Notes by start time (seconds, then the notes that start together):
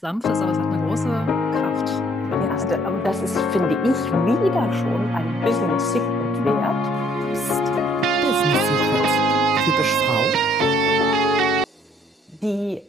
0.24 G#2 D#3 C4 D#4 G#4 C5
1.27 C4 D#4 G#4 A#4
1.54 C4 D#4 G#4 C5
2.31 F#2 C#3 A3 C#4 F#4 A4 C#5
3.35 C#4 F#4 A4 C5
3.61 C#4 F#4 A4 C5
4.12 A#2 F3 C#4 F4 A#4 C#5
5.42 C#4 F4 A#4 C#5
5.68 C#4 F4 A#4 C#5
6.46 C#3 G#3 C#4 F4 G#4 C#5
7.49 C#4 F4 G#4 C#5
7.76 C#4 F4 G#4 D#5
8.04 F4
8.53 G#2 D#3 C4 D#4 G#4 C5
8.79 C4 D#4 G#4 C5
8.92 C4 D#4 G#4 B4
9.00 C5
9.05 G#4
9.57 C5
10.35 A#4
10.60 F#2 C#3 A3 C#4 F#4 A4
10.86 A3 C#4 F#4 A4
10.99 A3 C#4 F#4 G#4
11.13 G#4
11.40 F#4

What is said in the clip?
Sanftes, aber es hat eine große Kraft. Ja, und das ist, finde ich, wieder schon ein Business Secret wert. Psst. Business Secrets. Typisch Frau? Die